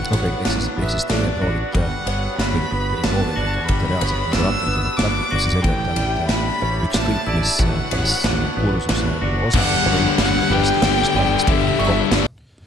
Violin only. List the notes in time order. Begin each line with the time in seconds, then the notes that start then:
Already playing: F#5
0.80 E5
1.10 D5
1.73 F#5
2.38 B5
3.03 A5
3.66 B5
4.32 E6
4.96 D6
5.62 G5
6.28 B5
6.93 A5
7.59 F#5
9.55 F#5
10.21 F#5
10.52 G5
11.49 E5
12.12 D5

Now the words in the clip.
okei okay,, ehk siis, ehk siis teie proovite või ei proovi, vaid olete reaalselt nagu rakendanud praktikasse selle, et te annate ükskõik mis, mis kursusel osalejale võimaluse nagu hästi niisugust laia spektrit kogeda?